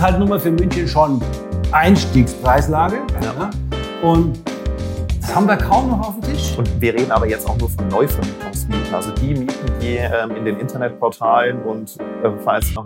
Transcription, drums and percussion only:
0.08 kick loud
0.08 closed hi-hat loud
0.27 closed hi-hat soft
0.39 closed hi-hat medium
0.58 kick medium
0.58 closed hi-hat medium
0.71 snare loud
0.90 closed hi-hat soft
1.02 open hi-hat medium
1.21 snare soft
1.21 closed hi-hat soft
1.33 closed hi-hat medium
1.52 closed hi-hat soft
1.64 kick medium
1.64 snare soft
1.64 closed hi-hat medium
1.83 closed hi-hat soft
1.96 snare loud
2.14 kick medium
2.14 snare soft
2.14 closed hi-hat soft
2.27 snare soft
2.27 open hi-hat medium
2.46 kick medium
2.46 snare soft
2.46 closed hi-hat medium
2.58 kick loud
2.58 closed hi-hat loud
2.89 closed hi-hat medium
3.09 kick medium
3.09 closed hi-hat soft
3.22 snare loud
3.41 closed hi-hat soft
3.52 closed hi-hat medium
3.72 snare soft
3.72 closed hi-hat soft
3.83 closed hi-hat medium
4.15 kick medium
4.15 snare soft
4.15 closed hi-hat medium
4.34 closed hi-hat medium
4.47 snare loud
4.66 kick medium
4.66 closed hi-hat soft
4.78 snare soft
4.78 open hi-hat medium
4.97 closed hi-hat medium
5.10 kick loud
5.10 closed hi-hat loud
5.28 closed hi-hat soft
5.40 closed hi-hat medium
5.59 kick medium
5.59 closed hi-hat soft
5.72 snare loud
5.91 closed hi-hat soft
6.03 closed hi-hat medium
6.22 snare soft
6.22 closed hi-hat soft
6.34 closed hi-hat medium
6.53 closed hi-hat soft
6.65 kick medium
6.65 snare soft
6.65 closed hi-hat medium
6.85 closed hi-hat medium
6.98 snare loud
7.16 kick loud
7.16 snare soft
7.16 closed hi-hat soft
7.29 snare soft
7.29 open hi-hat medium
7.47 kick medium
7.47 snare soft
7.47 closed hi-hat medium
7.59 kick loud
7.59 closed hi-hat loud
7.78 closed hi-hat soft
7.90 closed hi-hat medium
8.10 kick medium
8.10 closed hi-hat medium
8.22 snare loud
8.42 closed hi-hat soft
8.53 closed hi-hat medium
8.73 snare soft
8.73 closed hi-hat soft
8.85 closed hi-hat medium
9.04 closed hi-hat soft
9.16 kick medium
9.16 snare soft
9.16 closed hi-hat medium
9.36 closed hi-hat medium
9.49 snare loud
9.67 kick medium
9.67 closed hi-hat soft
9.80 snare soft
9.80 open hi-hat medium
9.99 closed hi-hat medium
12.62 kick loud
12.62 crash loud

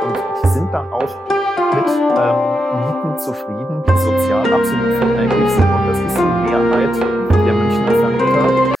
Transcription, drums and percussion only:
0.15 tombak tek medium
0.44 tombak dum medium
0.58 tombak ka soft
0.73 tombak ka soft
1.00 tombak tek medium
1.29 tombak ka soft
3.88 tombak dum medium
4.02 tombak ka soft
4.16 tombak ka soft
4.44 tombak tek medium
4.73 tombak ka soft
5.02 tombak tek medium
5.31 tombak tek medium
5.59 tombak dum medium
5.74 tombak ka soft
5.88 tombak ka soft
6.16 tombak tek medium
6.45 tombak ka soft
6.73 tombak tek medium
7.01 tombak tek medium
7.30 tombak dum medium
7.45 tombak ka soft
7.59 tombak ka soft
7.87 tombak tek medium
8.16 tombak ka soft
8.44 tombak tek medium

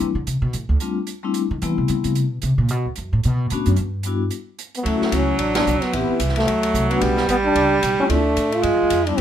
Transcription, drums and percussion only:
0.27 closed hi-hat soft
0.53 closed hi-hat soft
0.80 closed hi-hat soft
1.07 closed hi-hat soft
1.34 closed hi-hat soft
1.62 closed hi-hat soft
1.88 closed hi-hat soft
2.04 closed hi-hat soft
2.15 closed hi-hat soft
2.42 closed hi-hat soft
2.69 closed hi-hat soft
2.96 closed hi-hat soft
3.23 closed hi-hat soft
3.50 closed hi-hat medium
3.66 closed hi-hat soft
3.76 closed hi-hat soft
4.03 closed hi-hat soft
4.31 closed hi-hat soft
4.59 closed hi-hat medium
4.75 closed hi-hat soft
4.85 kick soft
4.85 ride medium
5.02 snare soft
5.12 kick soft
5.12 hi-hat pedal soft
5.12 ride medium
5.39 kick soft
5.39 ride medium
5.55 snare medium
5.55 ride medium
5.67 hi-hat pedal medium
5.82 snare soft
5.82 ride soft
5.93 kick soft
5.93 ride medium
6.20 kick soft
6.20 hi-hat pedal medium
6.20 ride medium
6.29 snare soft
6.36 snare soft
6.36 ride soft
6.47 kick soft
6.47 ride medium
6.63 ride medium
6.74 kick soft
6.74 hi-hat pedal medium
6.91 ride soft
7.01 kick soft
7.01 ride medium
7.17 snare soft
7.28 kick soft
7.28 hi-hat pedal soft
7.28 ride medium
7.55 kick soft
7.55 ride medium
7.83 kick soft
7.83 hi-hat pedal soft
7.83 ride medium
8.10 kick soft
8.10 ride medium
8.37 kick soft
8.37 hi-hat pedal soft
8.37 ride medium
8.52 ride soft
8.63 kick soft
8.63 ride medium
8.90 kick soft
8.90 hi-hat pedal medium
8.90 ride medium
9.07 ride soft

